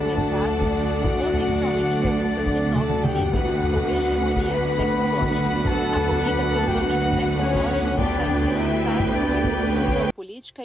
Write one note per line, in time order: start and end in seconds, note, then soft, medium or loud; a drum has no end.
0.00 3.17 D2 medium
0.00 3.30 D2 medium
0.00 3.31 D2 medium
0.00 3.17 F#3 medium
0.00 3.17 A3 medium
0.00 3.32 D4 medium
0.00 3.34 D4 medium
0.00 3.31 F#4 medium
0.00 1.03 A4 medium
0.00 3.30 A4 medium
0.00 3.16 D5 medium
0.00 3.33 D5 medium
0.00 3.33 F#5 medium
0.00 0.76 A5 medium
0.00 1.03 A5 medium
0.17 taiko medium
0.61 taiko medium
1.03 2.18 F#4 loud
1.03 2.16 F#5 medium
1.03 2.20 F#5 medium
1.03 taiko medium
1.33 taiko low medium
1.48 taiko low soft
2.04 taiko medium
2.18 2.75 D4 medium
2.18 2.76 D5 medium
2.18 2.78 D5 medium
2.46 taiko medium
2.75 3.04 A4 loud
2.75 3.04 A5 medium
2.75 3.06 A5 medium
2.75 taiko mid medium
2.89 taiko mid medium
3.03 3.34 G4 loud
3.03 3.33 G5 medium
3.03 3.34 G5 medium
3.03 taiko mid loud
3.19 taiko low loud
3.31 7.93 D2 medium
3.31 7.94 D2 medium
3.31 7.94 F#3 medium
3.31 7.93 B3 loud
3.31 7.94 B3 medium
3.31 7.93 D4 medium
3.31 7.93 F#4 medium
3.31 4.51 F#4 loud
3.31 7.93 B4 medium
3.31 7.97 B4 loud
3.31 4.49 F#5 medium
3.31 7.93 F#5 medium
3.31 7.94 F#5 medium
3.31 4.52 F#5 medium
3.31 taiko loud
3.63 taiko low medium
3.76 taiko low soft
4.35 taiko medium
4.50 5.48 B4 loud
4.50 5.66 B5 loud
4.50 5.69 B5 loud
4.78 taiko medium
5.22 taiko medium
5.65 6.22 A4 loud
5.65 6.23 A5 loud
5.65 6.28 A5 loud
5.65 taiko medium
5.95 taiko low medium
6.11 taiko low medium
6.23 6.53 B4 loud
6.23 6.54 B5 loud
6.51 6.67 A4 loud
6.51 6.69 A5 loud
6.67 6.82 G4 loud
6.67 6.82 G5 loud
6.67 6.83 G5 loud
6.67 taiko medium
6.81 7.39 F#4 loud
6.81 7.42 F#5 loud
6.81 7.41 F#5 loud
7.12 taiko medium
7.39 7.96 C#4 loud
7.39 7.78 C#5 loud
7.39 7.97 C#5 loud
7.54 taiko medium
7.97 10.11 D2 loud
7.97 10.11 D3 loud
7.97 10.11 B3 medium
7.97 10.11 B3 loud
7.97 8.56 D4 loud
7.97 10.11 G4 loud
7.97 10.11 B4 medium
7.97 10.11 B4 loud
7.97 8.57 D5 loud
7.97 8.56 D5 medium
7.97 10.11 G5 loud
7.97 taiko medium
8.27 taiko low medium
8.42 taiko low medium
8.55 9.13 E4 loud
8.55 9.14 E5 loud
8.99 taiko medium
9.12 9.70 D4 medium
9.12 9.72 D5 loud
9.16 9.74 D5 medium
9.44 taiko medium
9.71 10.11 C#4 loud
9.71 10.11 C#5 medium
9.87 taiko medium